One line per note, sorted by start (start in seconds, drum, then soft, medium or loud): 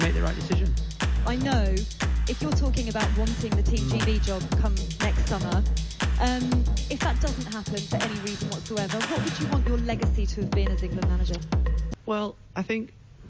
0.02 kick loud
0.02 clap loud
0.02 closed hi-hat medium
0.02 tambourine soft
0.02 high conga medium
0.16 closed hi-hat soft
0.16 tambourine soft
0.27 closed hi-hat medium
0.27 tambourine medium
0.41 closed hi-hat soft
0.41 tambourine soft
0.41 high conga medium
0.52 kick loud
0.52 closed hi-hat medium
0.52 tambourine soft
0.66 closed hi-hat soft
0.66 tambourine soft
0.77 closed hi-hat medium
0.77 tambourine medium
0.77 high conga medium
0.91 closed hi-hat soft
0.91 tambourine soft
1.02 kick loud
1.02 clap loud
1.02 closed hi-hat medium
1.02 tambourine medium
1.16 closed hi-hat soft
1.16 low conga medium
1.27 closed hi-hat medium
1.27 tambourine medium
1.27 high conga medium
1.41 closed hi-hat soft
1.41 tambourine soft
1.41 low conga medium
1.52 kick loud
1.52 closed hi-hat medium
1.52 shaker soft
1.66 closed hi-hat soft
1.66 high conga medium
1.66 shaker soft
1.77 open hi-hat loud
1.77 tambourine medium
1.77 shaker medium
1.91 closed hi-hat soft
1.91 tambourine soft
1.91 shaker soft
2.02 kick loud
2.02 clap loud
2.02 closed hi-hat medium
2.02 tambourine soft
2.02 high conga medium
2.02 shaker soft
2.16 closed hi-hat soft
2.16 shaker soft
2.27 open hi-hat medium
2.27 tambourine medium
2.27 shaker medium
2.41 closed hi-hat soft
2.41 tambourine soft
2.41 high conga medium
2.41 shaker soft
2.52 kick loud
2.52 closed hi-hat medium
2.52 tambourine soft
2.52 shaker soft
2.66 closed hi-hat soft
2.66 tambourine soft
2.66 low conga medium
2.66 shaker soft
2.77 open hi-hat loud
2.77 tambourine medium
2.77 high conga medium
2.77 shaker medium
2.91 closed hi-hat soft
2.91 tambourine soft
2.91 shaker soft
3.02 kick loud
3.02 clap loud
3.02 closed hi-hat medium
3.02 tambourine soft
3.02 shaker soft
3.16 closed hi-hat soft
3.27 open hi-hat loud
3.27 tambourine medium
3.27 high conga medium
3.27 shaker medium
3.41 closed hi-hat soft
3.41 tambourine soft
3.41 shaker soft
3.52 kick loud
3.52 closed hi-hat medium
3.52 tambourine soft
3.52 shaker soft
3.66 closed hi-hat soft
3.66 high conga medium
3.66 shaker soft
3.77 open hi-hat loud
3.77 tambourine medium
3.77 shaker medium
3.91 closed hi-hat soft
3.91 tambourine soft
3.91 low conga medium
3.91 shaker soft
4.01 kick loud
4.01 clap loud
4.01 closed hi-hat medium
4.01 tambourine soft
4.01 high conga medium
4.01 shaker soft
4.16 closed hi-hat soft
4.16 shaker soft
4.27 open hi-hat medium
4.27 tambourine medium
4.27 shaker medium
4.40 closed hi-hat soft
4.40 tambourine soft
4.40 high conga medium
4.40 shaker soft
4.52 kick loud
4.52 closed hi-hat medium
4.52 tambourine soft
4.52 shaker soft
4.65 closed hi-hat soft
4.65 tambourine soft
4.65 shaker soft
4.77 open hi-hat loud
4.77 tambourine medium
4.77 high conga medium
4.77 shaker medium
4.91 open hi-hat medium
4.91 tambourine soft
4.91 shaker soft
5.02 kick medium
5.02 clap loud
5.02 closed hi-hat medium
5.02 shaker soft
5.16 closed hi-hat soft
5.16 low conga medium
5.27 open hi-hat loud
5.27 tambourine medium
5.27 high conga medium
5.27 shaker medium
5.41 closed hi-hat soft
5.41 tambourine soft
5.41 low conga medium
5.41 shaker soft
5.52 kick loud
5.52 closed hi-hat medium
5.52 tambourine medium
5.52 shaker soft
5.66 closed hi-hat soft
5.66 high conga medium
5.66 shaker soft
5.77 open hi-hat medium
5.77 tambourine medium
5.77 shaker medium
5.91 closed hi-hat soft
5.91 tambourine soft
5.91 shaker soft
6.02 kick loud
6.02 clap loud
6.02 closed hi-hat medium
6.02 tambourine medium
6.02 high conga medium
6.02 shaker soft
6.16 closed hi-hat soft
6.16 shaker soft
6.27 open hi-hat medium
6.27 tambourine medium
6.27 shaker medium
6.40 closed hi-hat soft
6.40 tambourine soft
6.40 high conga medium
6.40 shaker soft
6.52 kick loud
6.52 closed hi-hat medium
6.52 tambourine soft
6.52 shaker soft
6.66 closed hi-hat soft
6.66 tambourine soft
6.66 low conga medium
6.66 shaker soft
6.77 open hi-hat medium
6.77 tambourine medium
6.77 high conga medium
6.77 shaker medium
6.91 closed hi-hat soft
6.91 tambourine soft
6.91 shaker soft
7.02 kick loud
7.02 clap loud
7.02 closed hi-hat medium
7.02 tambourine soft
7.02 shaker soft
7.16 closed hi-hat soft
7.27 open hi-hat loud
7.27 tambourine medium
7.27 high conga medium
7.27 shaker medium
7.41 closed hi-hat soft
7.41 tambourine soft
7.41 shaker soft
7.52 closed hi-hat loud
7.52 tambourine medium
7.52 shaker soft
7.66 closed hi-hat soft
7.66 tambourine soft
7.66 high conga medium
7.66 shaker soft
7.77 open hi-hat loud
7.77 tambourine medium
7.77 shaker medium
7.91 closed hi-hat soft
7.91 tambourine soft
7.91 low conga medium
7.91 shaker soft
8.02 clap loud
8.02 closed hi-hat medium
8.02 tambourine medium
8.02 high conga medium
8.02 shaker soft
8.16 closed hi-hat soft
8.16 tambourine soft
8.16 shaker soft
8.27 open hi-hat loud
8.27 tambourine loud
8.27 shaker medium
8.41 closed hi-hat soft
8.41 tambourine soft
8.41 high conga medium
8.41 shaker soft
8.52 closed hi-hat medium
8.52 tambourine soft
8.52 shaker soft
8.66 closed hi-hat soft
8.66 tambourine soft
8.66 shaker soft
8.77 open hi-hat loud
8.77 tambourine medium
8.77 high conga medium
8.77 shaker medium
8.91 clap soft
8.91 open hi-hat medium
8.91 tambourine soft
8.91 shaker soft
9.02 clap loud
9.02 closed hi-hat medium
9.02 tambourine medium
9.02 shaker soft
9.16 closed hi-hat soft
9.16 tambourine soft
9.16 low conga medium
9.16 shaker soft
9.27 open hi-hat loud
9.27 tambourine medium
9.27 high conga medium
9.27 shaker medium
9.41 closed hi-hat soft
9.41 tambourine soft
9.41 low conga medium
9.41 shaker soft
9.52 kick loud
9.52 shaker soft
9.66 cross-stick medium
9.66 high conga medium
9.66 shaker soft
9.77 tambourine medium
9.77 shaker medium
9.91 tambourine soft
9.91 low conga medium
9.91 shaker soft
10.02 kick medium
10.02 tambourine soft
10.02 high conga medium
10.02 shaker soft
10.17 shaker soft
10.27 tambourine medium
10.27 shaker medium
10.41 tambourine soft
10.41 high conga medium
10.41 low conga medium
10.41 shaker soft
10.52 kick loud
10.52 tambourine soft
10.52 shaker soft
10.66 cross-stick medium
10.66 shaker soft
10.78 tambourine medium
10.78 high conga medium
10.78 shaker medium
10.91 tambourine medium
10.91 low conga medium
10.91 shaker soft
11.02 kick medium
11.02 shaker soft
11.27 tambourine medium
11.27 high conga medium
11.27 shaker medium
11.41 tambourine soft
11.41 shaker soft
11.52 kick loud
11.52 shaker soft
11.66 cross-stick medium
11.66 high conga medium
11.66 shaker soft
11.78 tambourine medium
11.78 shaker medium